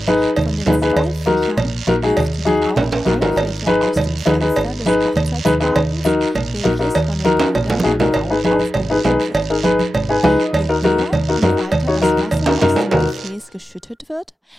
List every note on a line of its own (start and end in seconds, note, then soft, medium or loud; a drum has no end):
0.00 0.25 G#1 medium
0.07 0.28 D#4 medium
0.07 0.29 G#4 medium
0.07 0.29 B4 medium
0.07 high conga medium
0.07 short guiro medium
0.22 short guiro medium
0.36 0.61 D#2 loud
0.36 cowbell medium
0.36 high conga soft
0.36 low conga medium
0.36 long guiro medium
0.66 0.91 D#2 loud
0.66 0.73 D#4 medium
0.66 0.73 G#4 medium
0.66 0.73 B4 medium
0.66 high conga medium
0.66 low conga medium
0.66 low timbale medium
0.66 short guiro medium
0.82 0.97 D#4 medium
0.82 0.97 G#4 medium
0.82 0.97 B4 medium
0.82 short guiro medium
0.96 1.44 D#2 medium
0.96 cowbell medium
0.96 high conga soft
0.96 long guiro medium
1.26 1.47 D#4 medium
1.26 1.48 F#4 medium
1.26 1.48 A#4 loud
1.26 high conga medium
1.26 short guiro medium
1.42 short guiro medium
1.57 1.81 A#1 medium
1.57 cowbell medium
1.57 high conga soft
1.57 low conga medium
1.57 long guiro medium
1.87 2.11 A#1 loud
1.87 1.92 D#4 medium
1.87 1.92 F#4 medium
1.87 1.93 A#4 loud
1.87 high conga medium
1.87 short guiro medium
2.02 2.18 D#4 medium
2.02 2.19 F#4 medium
2.02 2.19 G#4 medium
2.02 short guiro medium
2.17 2.65 D#2 medium
2.17 cowbell medium
2.17 high conga soft
2.17 low conga medium
2.17 long guiro medium
2.45 2.67 D#4 medium
2.45 2.67 F#4 medium
2.45 2.68 G#4 loud
2.45 high conga medium
2.45 short guiro medium
2.62 short guiro medium
2.76 3.01 A#1 loud
2.76 cowbell medium
2.76 high conga soft
2.76 low conga medium
2.76 high timbale loud
2.76 long guiro medium
2.92 high timbale loud
3.05 3.20 A#1 medium
3.05 3.11 D#4 medium
3.05 3.12 F#4 medium
3.05 3.12 A#4 medium
3.05 high conga medium
3.05 short guiro medium
3.21 3.35 G#1 medium
3.21 3.36 D#4 medium
3.21 3.36 F#4 medium
3.21 3.37 A#4 medium
3.21 low timbale medium
3.21 short guiro medium
3.36 3.84 G#1 medium
3.36 cowbell loud
3.36 high conga soft
3.36 long guiro medium
3.66 3.88 D#4 medium
3.66 3.87 G#4 medium
3.66 3.88 B4 loud
3.66 high conga medium
3.66 short guiro medium
3.81 short guiro medium
3.96 4.20 D#2 medium
3.96 cowbell medium
3.96 high conga soft
3.96 low conga medium
3.96 long guiro medium
4.26 4.50 D#2 loud
4.26 4.31 D#4 medium
4.26 4.32 G#4 medium
4.26 4.32 B4 medium
4.26 high conga medium
4.26 low timbale medium
4.26 short guiro medium
4.41 4.57 D#4 medium
4.41 4.57 G#4 medium
4.41 4.57 B4 medium
4.41 short guiro medium
4.56 5.04 G#1 medium
4.56 cowbell medium
4.56 high conga soft
4.56 long guiro medium
4.86 5.07 D#4 medium
4.86 5.07 G#4 medium
4.86 5.08 B4 medium
4.86 high conga medium
4.86 short guiro medium
5.01 short guiro medium
5.16 5.40 D#2 loud
5.16 cowbell medium
5.16 high conga soft
5.16 low conga medium
5.16 long guiro medium
5.45 5.70 D#2 medium
5.45 5.51 D#4 medium
5.45 5.51 G#4 medium
5.45 5.51 B4 loud
5.45 high conga medium
5.45 low conga medium
5.45 short guiro medium
5.60 5.75 D#4 medium
5.60 5.76 G#4 medium
5.60 5.76 B4 medium
5.60 short guiro medium
5.76 6.23 D#2 loud
5.76 cowbell loud
5.76 high conga soft
5.76 low conga medium
5.76 long guiro medium
6.05 6.26 D#4 medium
6.05 6.27 F#4 medium
6.05 6.27 A#4 medium
6.05 high conga medium
6.05 short guiro medium
6.21 short guiro medium
6.35 6.59 A#1 loud
6.35 cowbell medium
6.35 high conga soft
6.35 low conga medium
6.35 long guiro medium
6.64 6.89 A#1 loud
6.64 6.70 D#4 medium
6.64 6.70 F#4 medium
6.64 6.70 A#4 medium
6.64 high conga medium
6.64 short guiro medium
6.79 6.95 D#4 medium
6.79 6.96 F#4 medium
6.79 6.96 A#4 medium
6.79 short guiro medium
6.95 7.43 D#2 loud
6.95 cowbell loud
6.95 high conga soft
6.95 long guiro medium
7.24 7.46 D#4 medium
7.24 7.46 F#4 medium
7.24 7.46 A#4 loud
7.24 high conga medium
7.24 short guiro medium
7.40 high timbale medium
7.40 short guiro medium
7.55 7.79 A#1 loud
7.55 cowbell medium
7.55 high conga soft
7.55 low conga medium
7.55 long guiro medium
7.70 high conga medium
7.70 low timbale loud
7.80 7.89 D#4 medium
7.80 7.89 F#4 medium
7.80 7.89 G#4 medium
7.80 high conga medium
7.85 8.09 A#1 medium
7.85 short guiro medium
8.00 8.15 D#4 medium
8.00 8.15 F#4 medium
8.00 8.15 A#4 medium
8.00 low conga medium
8.00 low timbale medium
8.00 short guiro medium
8.14 8.63 G#1 medium
8.14 cowbell medium
8.14 long guiro medium
8.30 8.35 D#4 medium
8.30 8.35 G#4 medium
8.30 8.35 B4 medium
8.44 8.60 D#4 medium
8.44 8.60 G#4 medium
8.44 8.60 B4 medium
8.44 high conga medium
8.44 short guiro medium
8.59 high conga medium
8.59 short guiro medium
8.74 8.98 G#1 medium
8.74 cowbell medium
8.74 low conga medium
8.74 long guiro medium
8.90 8.95 D#4 medium
8.90 8.95 G#4 medium
8.90 8.95 B4 medium
9.04 9.16 B1 loud
9.04 9.20 D#4 medium
9.04 9.20 G#4 medium
9.04 9.20 B4 medium
9.04 high conga medium
9.04 low timbale medium
9.04 short guiro medium
9.20 short guiro medium
9.34 9.82 G#1 loud
9.34 cowbell loud
9.34 long guiro medium
9.50 9.55 D#4 medium
9.50 9.55 G#4 medium
9.50 9.55 A#4 medium
9.63 9.79 D#4 medium
9.63 9.79 G#4 medium
9.63 9.80 B4 loud
9.63 high conga medium
9.63 short guiro medium
9.79 high conga medium
9.79 short guiro medium
9.94 10.18 G#1 medium
9.94 cowbell medium
9.94 low conga medium
9.94 long guiro medium
10.09 10.14 D#4 medium
10.09 10.14 G#4 medium
10.09 10.15 B4 medium
10.09 10.23 G#5 medium
10.23 10.36 C#2 loud
10.23 10.39 D#4 medium
10.23 10.39 G#4 medium
10.23 10.39 B4 loud
10.23 10.51 D#5 medium
10.23 high conga medium
10.23 low timbale medium
10.23 short guiro medium
10.40 short guiro medium
10.53 11.01 D#2 loud
10.53 cowbell loud
10.53 long guiro medium
10.69 10.74 D#4 medium
10.69 10.74 F#4 medium
10.69 10.74 A#4 medium
10.83 10.99 D#4 medium
10.83 10.99 F#4 medium
10.83 10.99 A#4 loud
10.83 high conga medium
10.83 short guiro medium
10.98 high conga medium
10.98 short guiro medium
11.12 11.36 D#2 medium
11.12 cowbell medium
11.12 low conga medium
11.12 long guiro medium
11.29 11.33 D#4 medium
11.29 11.34 F#4 medium
11.29 11.34 A#4 medium
11.42 11.54 F#2 loud
11.42 11.58 D#4 medium
11.42 11.59 F#4 medium
11.42 11.59 A#4 medium
11.42 high conga medium
11.42 low timbale medium
11.42 short guiro medium
11.57 short guiro medium
11.72 12.20 D#2 medium
11.72 cowbell loud
11.72 low conga medium
11.72 long guiro medium
11.87 11.93 D#4 medium
11.87 11.93 F#4 medium
11.87 11.93 C#5 medium
12.01 12.18 D#4 medium
12.01 12.18 F#4 medium
12.01 12.18 A#4 loud
12.01 high conga medium
12.01 short guiro medium
12.17 high conga medium
12.17 short guiro medium
12.31 12.56 D#2 loud
12.31 cowbell medium
12.31 low conga medium
12.31 long guiro medium
12.46 12.52 D#4 medium
12.46 12.52 F#4 medium
12.46 12.53 A#4 medium
12.46 high timbale loud
12.61 12.74 F#2 loud
12.61 12.78 D#4 medium
12.61 12.78 F#4 medium
12.61 12.78 A#4 loud
12.61 high conga medium
12.61 low conga medium
12.61 high timbale medium
12.61 short guiro medium
12.76 low timbale loud
12.76 short guiro medium
12.91 13.06 D#2 loud
12.91 13.06 D#4 medium
12.91 13.06 F#4 medium
12.91 13.06 A#4 medium
12.91 low conga loud
12.91 low timbale loud
12.91 long guiro medium